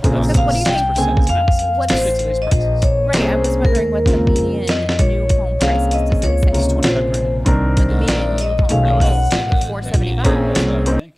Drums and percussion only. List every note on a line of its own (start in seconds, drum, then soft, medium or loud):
0.04 kick loud
0.04 closed hi-hat medium
0.34 kick loud
0.34 closed hi-hat medium
0.65 snare loud
0.65 closed hi-hat medium
0.96 closed hi-hat medium
1.17 kick medium
1.27 closed hi-hat medium
1.48 kick medium
1.59 closed hi-hat medium
1.88 snare loud
1.88 closed hi-hat medium
2.19 closed hi-hat medium
2.51 kick medium
2.51 closed hi-hat medium
2.82 kick medium
2.82 closed hi-hat medium
3.13 snare loud
3.13 closed hi-hat medium
3.44 closed hi-hat medium
3.65 kick medium
3.75 closed hi-hat medium
4.06 kick medium
4.06 snare soft
4.06 closed hi-hat medium
4.27 kick medium
4.36 closed hi-hat medium
4.67 snare medium
4.67 closed hi-hat medium
4.89 snare medium
4.99 kick loud
4.99 closed hi-hat medium
5.29 kick medium
5.29 closed hi-hat medium
5.61 snare medium
5.61 closed hi-hat medium
5.91 closed hi-hat medium
6.12 kick medium
6.22 closed hi-hat medium
6.43 kick medium
6.54 closed hi-hat medium
6.83 snare loud
6.83 closed hi-hat medium
7.14 closed hi-hat medium
7.46 kick loud
7.46 closed hi-hat medium
7.77 kick medium
7.77 closed hi-hat medium
8.08 snare medium
8.08 closed hi-hat medium
8.38 closed hi-hat medium
8.59 kick medium
8.69 closed hi-hat medium
9.00 kick medium
9.00 snare soft
9.00 closed hi-hat medium
9.31 snare loud
9.31 closed hi-hat medium
9.52 kick medium
9.61 closed hi-hat medium
9.94 kick loud
9.94 closed hi-hat medium
10.24 kick medium
10.24 closed hi-hat medium
10.55 snare loud
10.55 closed hi-hat medium
10.86 closed hi-hat medium